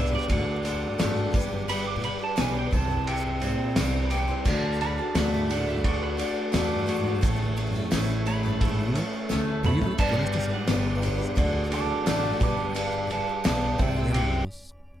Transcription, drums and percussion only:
0.30 kick, ride, tambourine
0.65 ride, tambourine
0.99 snare, ride, tambourine
1.34 kick, ride, tambourine
1.68 ride, tambourine
2.03 ride, tambourine
2.37 snare, ride, tambourine
2.73 kick, ride, tambourine
3.07 ride, tambourine
3.42 ride, tambourine
3.76 snare, ride, tambourine
4.11 ride, tambourine
4.45 kick, tambourine, crash
4.80 ride, tambourine
5.15 snare, ride, tambourine
5.50 ride, tambourine
5.84 kick, ride, tambourine
6.18 ride, tambourine
6.53 snare, ride, tambourine
6.88 ride, tambourine
7.22 kick, ride, tambourine
7.57 ride, tambourine
7.74 tambourine
7.91 snare, ride, tambourine
8.26 ride, tambourine
8.43 tambourine
8.60 kick, ride, tambourine
8.95 ride, tambourine
9.13 tambourine
9.29 snare, tambourine
9.64 mid tom, tambourine
9.81 floor tom, tambourine
9.98 kick, ride, tambourine, crash
10.32 ride, tambourine
10.67 snare, ride, tambourine
10.84 tambourine
11.02 ride, tambourine
11.36 kick, ride, tambourine
11.72 ride, tambourine
12.06 snare, ride, tambourine
12.40 kick, ride, tambourine
12.74 ride, tambourine
13.10 ride, tambourine
13.44 snare, ride, tambourine
13.78 kick, ride, tambourine
14.13 ride, tambourine

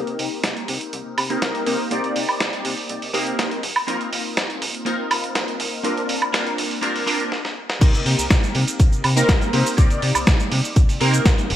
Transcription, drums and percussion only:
0.07 closed hi-hat
0.19 open hi-hat
0.44 snare, closed hi-hat
0.57 closed hi-hat
0.68 open hi-hat
0.81 closed hi-hat
0.93 closed hi-hat
1.18 open hi-hat, high woodblock
1.30 closed hi-hat
1.42 snare, closed hi-hat
1.55 closed hi-hat
1.66 open hi-hat
1.91 closed hi-hat
2.04 closed hi-hat
2.16 open hi-hat
2.29 high woodblock
2.40 snare, closed hi-hat
2.53 closed hi-hat
2.65 open hi-hat
2.78 open hi-hat
2.89 closed hi-hat
3.02 open hi-hat
3.14 open hi-hat
3.27 closed hi-hat
3.39 snare, closed hi-hat
3.51 closed hi-hat
3.63 open hi-hat
3.76 high woodblock
3.88 closed hi-hat
4.01 closed hi-hat
4.13 open hi-hat
4.37 snare, closed hi-hat
4.50 closed hi-hat
4.62 open hi-hat
4.75 closed hi-hat
4.86 closed hi-hat
5.11 open hi-hat, high woodblock
5.24 closed hi-hat
5.35 snare, closed hi-hat
5.48 closed hi-hat
5.60 open hi-hat
5.85 closed hi-hat
5.97 closed hi-hat
6.09 open hi-hat
6.22 closed hi-hat, high woodblock
6.34 snare, closed hi-hat
6.47 closed hi-hat
6.58 open hi-hat
6.71 open hi-hat
6.83 closed hi-hat
6.96 open hi-hat
7.07 open hi-hat
7.20 closed hi-hat
7.32 snare
7.45 snare
7.70 snare
7.81 kick, closed hi-hat, crash, shaker
7.94 closed hi-hat, shaker
8.06 open hi-hat
8.19 shaker
8.30 kick, snare, closed hi-hat, shaker
8.43 closed hi-hat, shaker
8.55 open hi-hat
8.68 closed hi-hat, shaker
8.80 kick, closed hi-hat, shaker
8.92 shaker
9.04 open hi-hat, high woodblock
9.17 closed hi-hat, shaker
9.29 kick, snare, closed hi-hat, shaker
9.41 closed hi-hat, shaker
9.53 open hi-hat
9.66 shaker
9.78 kick, closed hi-hat, shaker
9.90 closed hi-hat, shaker
10.02 open hi-hat
10.15 high woodblock, shaker
10.27 kick, snare, closed hi-hat, shaker
10.40 closed hi-hat, shaker
10.52 open hi-hat
10.64 open hi-hat, shaker
10.76 kick, closed hi-hat, shaker
10.89 open hi-hat, shaker
11.01 open hi-hat
11.14 closed hi-hat, shaker
11.25 kick, snare, closed hi-hat, shaker
11.38 closed hi-hat, shaker
11.50 open hi-hat

